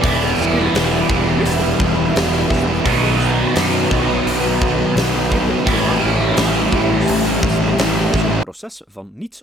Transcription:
<<
  \new Staff \with { instrumentName = "Ambient pad" } { \time 4/4 \key a \mixolydian \tempo 4 = 85 << { b''1~ | b''1 | a''1 | } \\ { <g' d'' e''>1 | <fis' b' dis''>1 | <g' e''>1 | } >> }
  \new Staff \with { instrumentName = "Overdriven electric guitar" } { \time 4/4 \key a \mixolydian <e g b e'>8 <e g b e'>8 <e g b e'>16 <g b e'>16 <e g b e'>16 <g b e'>8 <g b e'>16 <e g b e'>16 <g b e'>16 <e g b e'>8 <e g b e'>16 <g b e'>16 | <b, dis fis b dis'>8 <dis fis b dis'>8 <b, dis fis b dis'>16 <fis b dis'>16 <dis fis b dis'>16 <fis b dis'>8 <fis b dis'>16 <dis fis b dis'>16 <fis b dis'>16 <b, dis fis b dis'>8 <dis fis b dis'>16 <fis b dis'>16 | <a, e g cis' e'>8 <e g cis' e'>8 <a, e g cis' e'>16 <g cis' e'>16 <e g cis' e'>16 <g cis' e'>8 <g cis' e'>16 <e g cis' e'>16 <g cis' e'>16 <a, e g cis' e'>8 <e g cis' e'>16 <g cis' e'>16 | }
  \new Staff \with { instrumentName = "Overdriven electric guitar" } { \clef bass \time 4/4 \key a \mixolydian <e g b e'>1 | <b, dis fis b dis'>1 | <a, e g cis' e'>1 | }
  \new Staff \with { instrumentName = "Distorted electric guitar" } { \clef bass \time 4/4 \key a \mixolydian <e, b, e>8 <e, b, e>16 <b, e>16 <e, b, e>8 <e, b, e>16 <b, e>8 <b, e>16 <e, b, e>16 <b, e>16 <e, b, e>16 <b, e>8 <b, e>16 | <b, fis b>8 <b, fis b>16 <fis b>16 <b, fis b>8 <b, fis b>16 <fis b>8 <fis b>16 <b, fis b>16 <fis b>16 <b, fis b>16 <fis b>8 <fis b>16 | <a, e a>8 <a, e a>16 <e a>16 <a, e a>8 <a, e a>16 <e a>8 <e a>16 <a, e a>16 <e a>16 <a, e a>16 <e a>8 <e a>16 | }
  \new Staff \with { instrumentName = "Picked electric bass" } { \clef bass \time 4/4 \key a \mixolydian e,,8 e,,8 e,,8 e,,8 e,,8 e,,8 e,,8 e,,8 | b,,4 fis,8 b,,8 b,,4 b,,4 | a,,8 a,,8 a,,8 a,,8 a,,8 a,,8 a,,8 a,,8 | }
  \new DrumStaff \with { instrumentName = "Drums" } \drummode { \time 4/4 <hho bd>4 <hho sn>8 bd8 hho8 bd8 <hho sn>8 bd8 | <hho bd>4 <hho sn>8 bd8 hho8 bd8 <hho sn>8 bd8 | <hho bd>4 <hho sn>8 bd8 hho8 bd8 <hho sn>8 bd8 | }
>>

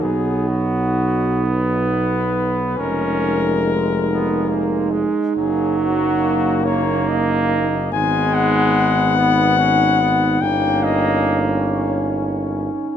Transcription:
<<
  \new Staff \with { instrumentName = "Flugelhorn" } { \time 6/8 \key ees \minor \tempo 4. = 47 aes'8 fis'4 b'4. | bes'2~ bes'8 r8 | aes'8 ges'4 des''8 ees''4 | \key gis \minor gis''8 fis''2~ fis''8 |
g''8 dis''8 r8 cis''8 r4 | }
  \new Staff \with { instrumentName = "French horn section" } { \time 6/8 \key ees \minor ees'2. | ees'2.~ | ees'2. | \key gis \minor dis'2.~ |
dis'2. | }
  \new Staff \with { instrumentName = "Trombone" } { \time 6/8 \key ees \minor b2. | des'4 r8 ces'8 bes8 aes8 | ges4. bes4. | \key gis \minor gis4. b8 cis'8 b8 |
ais2~ ais8 r8 | }
  \new Staff \with { instrumentName = "Trombone section" } { \time 6/8 \key ees \minor ges2. | aes2. | bes2. | \key gis \minor b2. |
cis'2. | }
  \new Staff \with { instrumentName = "Tuba" } { \clef bass \time 6/8 \key ees \minor b,,2. | f,,2~ f,,8 r8 | ges,,2. | \key gis \minor gis,,2. |
g,,2~ g,,8 r8 | }
>>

